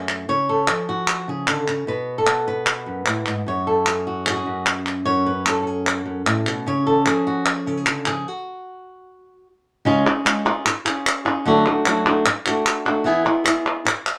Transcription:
Already playing: F#2 A3 C#4 G#4
0.09 clap
0.29 C#3 C#5
0.49 A4
0.67 F3 G#4, clap
0.89 F#4
1.08 clap
1.28 C#3 G#4
1.47 D3 A4, clap
1.68 C#3 G#4, clap
1.87 B2 B4
2.18 A4
2.26 B3, clap
2.48 B4
2.66 clap
2.86 F#2
3.06 A2, clap
3.26 G#2, clap
3.47 F#2 C#5
3.67 A4
3.86 C#4 G#4, clap
4.07 F#4
4.26 F#4 G#4, clap
4.36 G#4
4.46 F#2
4.66 clap
4.86 clap
5.05 F#2 C#5
5.26 B4
5.46 C#4 A4, clap
5.63 A4
5.67 G#4
5.87 A4, clap
6.06 F#2
6.26 A2, clap
6.46 B2, clap
6.66 C#3 C#5
6.87 A4
7.05 F3 G#4, clap
7.27 F#4
7.46 G#4, clap
7.66 C#3 A4
7.77 G#4
7.86 D3, clap
8.06 F3 G#4, clap
8.28 F#4
9.85 C#3 G#3 C#4 F4 G#4
10.06 C#4 F4 G#4
10.25 G#3 C#4 F4 G#4, clap
10.45 C#4 F4 G#4
10.66 muted nylon-string guitar stroke, clap
10.85 C#4 F4 G#4, clap
11.07 clap
11.25 C#4 F4 G#4
11.45 D3 F#3 A3 D4 F#4
11.66 D4 F#4
11.86 F#3 A3 D4 F#4, clap
12.06 A3 D4 F#4
12.26 muted nylon-string guitar stroke, clap
12.46 A3 D4 F#4, clap
12.66 clap
12.85 A3 D4 F#4
13.04 E3 B3 E4 G#4
13.25 B3 E4 G#4
13.44 B3 E4 G#4, clap
13.85 muted nylon-string guitar stroke, clap
14.06 clap

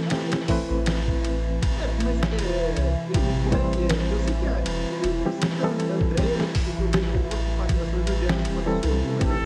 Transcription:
Already playing: E3 E4
0.10 E3 A3 C4 G4, snare, ride
0.32 snare, ride
0.48 E3 A3 C4 B4, kick, open hi-hat
0.70 A1
0.86 snare, ride
1.08 kick
1.25 ride
1.62 A1, kick, ride
2.00 ride
2.23 snare
2.39 E1, ride
2.77 C2, ride
3.14 A1 E3 G3 C4 G4, kick, ride
3.52 E3 G3 C4 C5, kick, ride
3.73 ride
3.89 snare, ride
4.28 ride
4.66 E1, ride
5.03 E1, ride
5.25 E3 G3 C4 G4
5.42 snare, ride
5.62 E3 G3 C4 A4
5.80 ride
6.01 kick
6.17 E3 G3 C4 G4, kick, ride
6.40 snare
6.55 kick, open hi-hat
6.77 A1
6.93 snare, ride
7.14 kick
7.31 ride
7.69 A1, kick, ride
8.07 ride
8.28 E3 G3 C4 G4, snare
8.45 E1, ride
8.66 E3 G3 C4 A4
8.83 C2, ride
9.20 A1 E3 A3 C4 E4 G4 A4, kick, ride

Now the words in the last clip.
bastante. É, mas, é, Angel, como é, é eu sei que a, eu, eu, sei que a Andrea, porque eu vejo algumas compartilhações do Jeff Scott Soto, imagino que